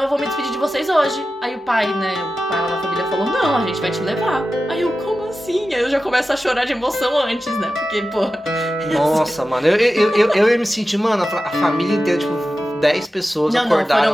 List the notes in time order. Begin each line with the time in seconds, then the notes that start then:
0.19 A4
0.25 G4
1.04 A4
1.83 G4
2.15 A4
2.37 G4
2.52 A4
2.68 G4
2.83 G4
2.96 A4
3.11 A4
3.26 G4
3.42 A2 A4
3.82 E3
4.17 A3
4.52 C4
4.85 E4
6.93 C5
7.46 D5
7.75 E5
8.46 E3 E5
9.97 D5
11.24 E5
11.52 D3 D5
11.89 A3
12.23 D4
12.57 E4
12.94 A4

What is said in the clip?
eu vou me despedir de vocês hoje. Aí o pai, né, o pai lá da família falou: não, a gente vai te levar. Aí eu, como assim? Aí eu já começo a chorar de emoção antes, né? Porque, pô. Nossa, mano, eu, eu, eu, eu ia me sentir, mano, a fa- a família inteira, tipo, 10 pessoas Não, não, acordaram.